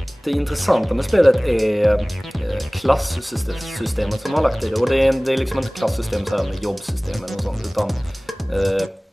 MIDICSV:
0, 0, Header, 1, 3, 480
1, 0, Start_track
1, 0, Tempo, 504202
1, 1755, Time_signature, 4, 2, 24, 8
1, 8458, End_track
2, 0, Start_track
2, 0, Title_t, "Acid bass"
2, 0, Program_c, 0, 38
2, 450, Note_on_c, 0, 40, 74
2, 536, Note_off_c, 0, 40, 0
2, 553, Note_on_c, 0, 42, 73
2, 666, Note_off_c, 0, 42, 0
2, 688, Note_on_c, 0, 52, 73
2, 747, Note_off_c, 0, 52, 0
2, 794, Note_on_c, 0, 40, 80
2, 869, Note_off_c, 0, 40, 0
2, 929, Note_on_c, 0, 43, 71
2, 1015, Note_off_c, 0, 43, 0
2, 1033, Note_on_c, 0, 38, 70
2, 1108, Note_off_c, 0, 38, 0
2, 1169, Note_on_c, 0, 42, 101
2, 1204, Note_off_c, 0, 42, 0
2, 1274, Note_on_c, 0, 47, 76
2, 1386, Note_off_c, 0, 47, 0
2, 1409, Note_on_c, 0, 40, 72
2, 1467, Note_off_c, 0, 40, 0
2, 1889, Note_on_c, 0, 40, 72
2, 1976, Note_off_c, 0, 40, 0
2, 1994, Note_on_c, 0, 42, 72
2, 2106, Note_off_c, 0, 42, 0
2, 2130, Note_on_c, 0, 52, 75
2, 2188, Note_off_c, 0, 52, 0
2, 2234, Note_on_c, 0, 40, 75
2, 2309, Note_off_c, 0, 40, 0
2, 2370, Note_on_c, 0, 43, 75
2, 2456, Note_off_c, 0, 43, 0
2, 2475, Note_on_c, 0, 38, 72
2, 2549, Note_off_c, 0, 38, 0
2, 2610, Note_on_c, 0, 42, 101
2, 2644, Note_off_c, 0, 42, 0
2, 2715, Note_on_c, 0, 47, 79
2, 2826, Note_off_c, 0, 47, 0
2, 2850, Note_on_c, 0, 40, 73
2, 2908, Note_off_c, 0, 40, 0
2, 2955, Note_on_c, 0, 40, 94
2, 3029, Note_off_c, 0, 40, 0
2, 3330, Note_on_c, 0, 52, 72
2, 3416, Note_off_c, 0, 52, 0
2, 3435, Note_on_c, 0, 52, 75
2, 3570, Note_on_c, 0, 40, 72
2, 3584, Note_off_c, 0, 52, 0
2, 3627, Note_off_c, 0, 40, 0
2, 3810, Note_on_c, 0, 42, 73
2, 3896, Note_off_c, 0, 42, 0
2, 3914, Note_on_c, 0, 45, 95
2, 3959, Note_off_c, 0, 45, 0
2, 4050, Note_on_c, 0, 54, 74
2, 4107, Note_off_c, 0, 54, 0
2, 4153, Note_on_c, 0, 42, 75
2, 4228, Note_off_c, 0, 42, 0
2, 4289, Note_on_c, 0, 45, 74
2, 4376, Note_off_c, 0, 45, 0
2, 4394, Note_on_c, 0, 40, 71
2, 4468, Note_off_c, 0, 40, 0
2, 4528, Note_on_c, 0, 43, 103
2, 4563, Note_off_c, 0, 43, 0
2, 4633, Note_on_c, 0, 49, 79
2, 4746, Note_off_c, 0, 49, 0
2, 4769, Note_on_c, 0, 42, 74
2, 4827, Note_off_c, 0, 42, 0
2, 5248, Note_on_c, 0, 42, 72
2, 5335, Note_off_c, 0, 42, 0
2, 5353, Note_on_c, 0, 45, 101
2, 5398, Note_off_c, 0, 45, 0
2, 5487, Note_on_c, 0, 54, 77
2, 5546, Note_off_c, 0, 54, 0
2, 5593, Note_on_c, 0, 42, 83
2, 5668, Note_off_c, 0, 42, 0
2, 5728, Note_on_c, 0, 45, 73
2, 5815, Note_off_c, 0, 45, 0
2, 5834, Note_on_c, 0, 40, 73
2, 5908, Note_off_c, 0, 40, 0
2, 5970, Note_on_c, 0, 43, 101
2, 6004, Note_off_c, 0, 43, 0
2, 6074, Note_on_c, 0, 49, 76
2, 6186, Note_off_c, 0, 49, 0
2, 6210, Note_on_c, 0, 42, 73
2, 6267, Note_off_c, 0, 42, 0
2, 6689, Note_on_c, 0, 42, 69
2, 6776, Note_off_c, 0, 42, 0
2, 6794, Note_on_c, 0, 45, 96
2, 6839, Note_off_c, 0, 45, 0
2, 6930, Note_on_c, 0, 54, 75
2, 6987, Note_off_c, 0, 54, 0
2, 7034, Note_on_c, 0, 42, 81
2, 7109, Note_off_c, 0, 42, 0
2, 7169, Note_on_c, 0, 45, 70
2, 7256, Note_off_c, 0, 45, 0
2, 7274, Note_on_c, 0, 40, 74
2, 7349, Note_off_c, 0, 40, 0
2, 7409, Note_on_c, 0, 43, 96
2, 7444, Note_off_c, 0, 43, 0
2, 7514, Note_on_c, 0, 47, 80
2, 7626, Note_off_c, 0, 47, 0
2, 7650, Note_on_c, 0, 40, 73
2, 7707, Note_off_c, 0, 40, 0
2, 8129, Note_on_c, 0, 40, 73
2, 8216, Note_off_c, 0, 40, 0
2, 8234, Note_on_c, 0, 43, 95
2, 8279, Note_off_c, 0, 43, 0
2, 8369, Note_on_c, 0, 52, 73
2, 8427, Note_off_c, 0, 52, 0
2, 8458, End_track
3, 0, Start_track
3, 0, Title_t, "Drums"
3, 74, Note_on_c, 9, 46, 101
3, 170, Note_off_c, 9, 46, 0
3, 314, Note_on_c, 9, 36, 104
3, 409, Note_off_c, 9, 36, 0
3, 554, Note_on_c, 9, 46, 88
3, 649, Note_off_c, 9, 46, 0
3, 794, Note_on_c, 9, 36, 116
3, 890, Note_off_c, 9, 36, 0
3, 1034, Note_on_c, 9, 46, 103
3, 1130, Note_off_c, 9, 46, 0
3, 1274, Note_on_c, 9, 36, 105
3, 1370, Note_off_c, 9, 36, 0
3, 1514, Note_on_c, 9, 46, 89
3, 1610, Note_off_c, 9, 46, 0
3, 1755, Note_on_c, 9, 36, 116
3, 1850, Note_off_c, 9, 36, 0
3, 1994, Note_on_c, 9, 46, 100
3, 2090, Note_off_c, 9, 46, 0
3, 2235, Note_on_c, 9, 36, 101
3, 2330, Note_off_c, 9, 36, 0
3, 2475, Note_on_c, 9, 46, 85
3, 2570, Note_off_c, 9, 46, 0
3, 2715, Note_on_c, 9, 36, 112
3, 2810, Note_off_c, 9, 36, 0
3, 2954, Note_on_c, 9, 46, 99
3, 3050, Note_off_c, 9, 46, 0
3, 3195, Note_on_c, 9, 36, 101
3, 3290, Note_off_c, 9, 36, 0
3, 3434, Note_on_c, 9, 46, 84
3, 3530, Note_off_c, 9, 46, 0
3, 3674, Note_on_c, 9, 36, 112
3, 3674, Note_on_c, 9, 42, 47
3, 3769, Note_off_c, 9, 42, 0
3, 3770, Note_off_c, 9, 36, 0
3, 3915, Note_on_c, 9, 46, 95
3, 4010, Note_off_c, 9, 46, 0
3, 4050, Note_on_c, 9, 37, 65
3, 4050, Note_on_c, 9, 42, 61
3, 4145, Note_off_c, 9, 37, 0
3, 4145, Note_off_c, 9, 42, 0
3, 4154, Note_on_c, 9, 36, 94
3, 4155, Note_on_c, 9, 42, 45
3, 4250, Note_off_c, 9, 36, 0
3, 4250, Note_off_c, 9, 42, 0
3, 4394, Note_on_c, 9, 46, 86
3, 4489, Note_off_c, 9, 46, 0
3, 4530, Note_on_c, 9, 42, 58
3, 4625, Note_off_c, 9, 42, 0
3, 4634, Note_on_c, 9, 36, 113
3, 4634, Note_on_c, 9, 37, 80
3, 4634, Note_on_c, 9, 42, 45
3, 4729, Note_off_c, 9, 36, 0
3, 4729, Note_off_c, 9, 37, 0
3, 4729, Note_off_c, 9, 42, 0
3, 4874, Note_on_c, 9, 46, 93
3, 4969, Note_off_c, 9, 46, 0
3, 5010, Note_on_c, 9, 42, 58
3, 5105, Note_off_c, 9, 42, 0
3, 5114, Note_on_c, 9, 36, 97
3, 5114, Note_on_c, 9, 42, 47
3, 5209, Note_off_c, 9, 36, 0
3, 5210, Note_off_c, 9, 42, 0
3, 5250, Note_on_c, 9, 37, 64
3, 5345, Note_off_c, 9, 37, 0
3, 5354, Note_on_c, 9, 46, 85
3, 5450, Note_off_c, 9, 46, 0
3, 5490, Note_on_c, 9, 42, 57
3, 5585, Note_off_c, 9, 42, 0
3, 5594, Note_on_c, 9, 36, 102
3, 5594, Note_on_c, 9, 42, 51
3, 5689, Note_off_c, 9, 36, 0
3, 5690, Note_off_c, 9, 42, 0
3, 5834, Note_on_c, 9, 46, 92
3, 5929, Note_off_c, 9, 46, 0
3, 5970, Note_on_c, 9, 37, 65
3, 5970, Note_on_c, 9, 42, 63
3, 6065, Note_off_c, 9, 37, 0
3, 6065, Note_off_c, 9, 42, 0
3, 6074, Note_on_c, 9, 36, 92
3, 6074, Note_on_c, 9, 42, 47
3, 6169, Note_off_c, 9, 36, 0
3, 6170, Note_off_c, 9, 42, 0
3, 6314, Note_on_c, 9, 46, 79
3, 6409, Note_off_c, 9, 46, 0
3, 6450, Note_on_c, 9, 42, 60
3, 6545, Note_off_c, 9, 42, 0
3, 6554, Note_on_c, 9, 36, 108
3, 6554, Note_on_c, 9, 42, 47
3, 6649, Note_off_c, 9, 36, 0
3, 6649, Note_off_c, 9, 42, 0
3, 6794, Note_on_c, 9, 46, 92
3, 6889, Note_off_c, 9, 46, 0
3, 6930, Note_on_c, 9, 42, 60
3, 7025, Note_off_c, 9, 42, 0
3, 7034, Note_on_c, 9, 36, 97
3, 7035, Note_on_c, 9, 42, 50
3, 7129, Note_off_c, 9, 36, 0
3, 7130, Note_off_c, 9, 42, 0
3, 7275, Note_on_c, 9, 46, 82
3, 7370, Note_off_c, 9, 46, 0
3, 7410, Note_on_c, 9, 42, 58
3, 7506, Note_off_c, 9, 42, 0
3, 7514, Note_on_c, 9, 36, 108
3, 7515, Note_on_c, 9, 42, 53
3, 7609, Note_off_c, 9, 36, 0
3, 7611, Note_off_c, 9, 42, 0
3, 7755, Note_on_c, 9, 46, 88
3, 7850, Note_off_c, 9, 46, 0
3, 7891, Note_on_c, 9, 37, 66
3, 7891, Note_on_c, 9, 42, 63
3, 7986, Note_off_c, 9, 37, 0
3, 7986, Note_off_c, 9, 42, 0
3, 7994, Note_on_c, 9, 36, 92
3, 7995, Note_on_c, 9, 42, 51
3, 8089, Note_off_c, 9, 36, 0
3, 8090, Note_off_c, 9, 42, 0
3, 8235, Note_on_c, 9, 46, 83
3, 8330, Note_off_c, 9, 46, 0
3, 8370, Note_on_c, 9, 42, 62
3, 8458, Note_off_c, 9, 42, 0
3, 8458, End_track
0, 0, End_of_file